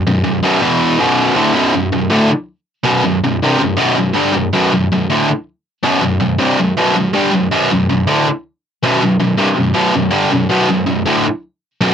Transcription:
X:1
M:4/4
L:1/8
Q:1/4=161
K:Bphr
V:1 name="Distorted electric guitar" clef=bass
[B,,,F,,] [B,,,F,,] [B,,,F,,B,,] [E,,B,,E,]2 [B,,,F,,B,,]2 [D,,A,,D,] | [B,,,F,,B,,] [B,,,F,,] [B,,,F,,] [D,,A,,D,] z3 [B,,,F,,B,,] | [B,,,F,,] [B,,,F,,] [C,,G,,C,] [B,,,F,,] [B,,,F,,B,,] [B,,,F,,] [G,,D,G,] [B,,,F,,] | [B,,,F,,B,,] [B,,,F,,] [B,,,F,,] [D,,A,,D,] z3 [B,,,F,,B,,] |
[B,,,F,,] [B,,,F,,] [C,,G,,C,] [B,,,F,,] [B,,,F,,B,,] [B,,,F,,] [G,,D,G,] [B,,,F,,] | [B,,,F,,B,,] [B,,,F,,] [B,,,F,,] [D,,A,,D,] z3 [B,,,F,,B,,] | [B,,,F,,] [B,,,F,,] [C,,G,,C,] [B,,,F,,] [B,,,F,,B,,] [B,,,F,,] [G,,D,G,] [B,,,F,,] | [B,,,F,,B,,] [B,,,F,,] [B,,,F,,] [D,,A,,D,] z3 [B,,,F,,B,,] |]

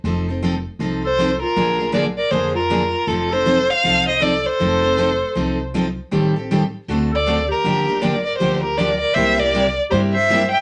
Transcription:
X:1
M:4/4
L:1/16
Q:"Swing" 1/4=158
K:Fmix
V:1 name="Violin"
z8 z2 c4 B2- | B4 d2 d2 c2 B6 | A2 c4 f4 e2 d2 c2- | c8- c2 z6 |
z8 z2 d4 B2- | B4 d2 d2 c2 B2 d2 d2 | =e2 d4 z2 c2 e4 g2 |]
V:2 name="Clarinet"
z8 z2 A4 F2- | F4 B2 B2 _A2 F6 | F2 A4 c4 c2 A2 A2- | A8- A2 z6 |
z8 z2 A4 G2- | G4 B2 B2 G2 G2 B2 B2 | c2 B4 z2 G2 c4 =e2 |]
V:3 name="Steel-string acoustic guitar"
[F,CEA]2 [CEA]2 [F,CEA] z3 [F,CEA]2 z2 [F,CEA] z3 | [D,F,B,D_A]2 [B,DA]2 [D,F,B,DA] z3 [D,F,B,DA]2 z2 [D,F,B,DA] z3 | [F,CEA]2 [CEA]2 [F,CEA] z3 [F,CEA]2 z2 [F,CEA] z3 | [F,CEA]2 [CEA]2 [F,CEA] z3 [F,CEA]2 z2 [F,CEA] z3 |
[E,G,CGA]2 [CGA]2 [E,G,CGA] z3 [D,A,C^FA]2 z2 [D,A,CFA] z3 | [D,F,B,DG]2 [B,DG]2 [D,F,B,DG] z3 [D,F,B,DG]2 z2 [D,F,B,DG] z3 | [C,G,B,=EG]2 [B,EG]2 [C,G,B,EG] z3 [C,G,B,EG]2 z2 [C,G,B,EG] z3 |]
V:4 name="Steel-string acoustic guitar"
[F,CEA]2 z2 [F,CEA] z3 [F,CEA]2 z2 [F,CEA] z3 | [D,F,B,D_A]2 z2 [D,F,B,DA] z3 [D,F,B,DA]2 z2 [D,F,B,DA] z3 | [F,CEA]2 z2 [F,CEA] z3 [F,CEA]2 z2 [F,CEA] z3 | [F,CEA]2 z2 [F,CEA] z3 [F,CEA]2 z2 [F,CEA] z3 |
[E,G,CGA]2 z2 [E,G,CGA] z3 [D,A,C^FA]2 z2 [D,A,CFA] z3 | [D,F,B,DG]2 z2 [D,F,B,DG] z3 [D,F,B,DG]2 z2 [D,F,B,DG] z3 | [C,G,B,=EG]2 z2 [C,G,B,EG] z3 [C,G,B,EG]2 z2 [C,G,B,EG] z3 |]
V:5 name="Upright bass" clef=bass
F,,,8 C,,8 | B,,,8 F,,8 | F,,,8 C,,8 | F,,,8 C,,8 |
A,,,8 D,,8 | G,,,8 D,,8 | C,,8 G,,8 |]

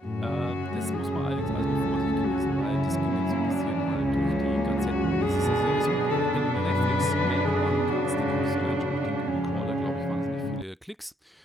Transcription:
X:1
M:6/8
L:1/16
Q:3/8=45
K:F#m
V:1 name="Cello"
F4 G2 A4 F2 | E4 D2 C4 F2 | G4 A2 B4 G2 | F6 z6 |]
V:2 name="Cello"
C12- | C12 | D12- | D6 C6 |]
V:3 name="Cello" clef=bass
A,, C, F, A, F, C, A,, C, F, A, F, C, | C, E, F, ^A, F, E, C, E, F, A, F, E, | F,, B,, D, F, D, B,, F,, B,, D, F, D, B,, | F,, G,, C, F, C, G,, ^E,, G,, C, ^E, C, G,, |]
V:4 name="Cello" clef=bass
F,,6 C,,6 | F,,6 C,,6 | B,,6 F,,6 | C,6 C,6 |]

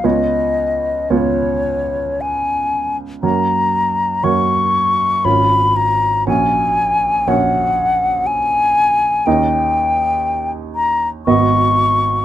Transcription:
X:1
M:3/4
L:1/16
Q:1/4=59
K:F#
V:1 name="Flute"
d4 c4 g3 z | a4 c'4 b2 a2 | g4 f4 g4 | =g6 a2 c'4 |]
V:2 name="Grand piano"
[C,,B,Ec]4 [C,,B,Ec]8 | [F,,A,Fc]4 [F,,A,Fc]4 [G,,,CEc]4 | [A,,,CFc]4 [A,,,CFc]8 | [D,,CDd]8 [G,,,B,Fd]4 |]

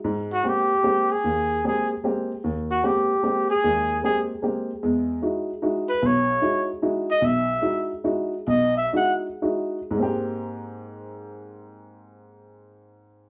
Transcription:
X:1
M:3/4
L:1/8
Q:"Swing" 1/4=150
K:Ab
V:1 name="Trumpet"
z _G =G3 A- | A2 A z3 | z _G =G3 A- | A2 A z3 |
z4 z =B | d3 z2 ^d | =e3 z3 | ^d =e ^f z3 |
z6 | z6 |]
V:2 name="Grand piano"
A,,2 [A,B,CG] z [A,B,CG] z | E,,2 [A,B,CG] z [A,B,CG] z | E,,2 [A,B,CG] z [A,B,CG] z | [E,,A,]2 [A,B,CG] z [A,B,CG] z |
[=E,,^G,]2 [G,^D=E^F] z [G,DEF] z | =B,,,2 [^G,^D=E^F] z [G,DEF] z | =B,,,2 [^G,^D=E^F] z [G,DEF] z | =B,,,2 [^G,^D=E^F] z [G,DEF] z |
[A,,A,B,CG]6- | [A,,A,B,CG]6 |]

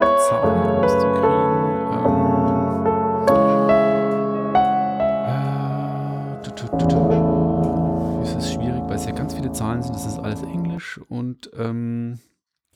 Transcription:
X:1
M:4/4
L:1/8
Q:1/4=66
K:A
V:1 name="Grand piano"
c2 B A3 z A | c e2 f e3 z | z8 |]
V:2 name="Grand piano" clef=bass
z [F,,C,A,]4 [F,,C,A,] z2 | [C,E,G,] z6 z | [A,,,E,,C,A,EA]8 |]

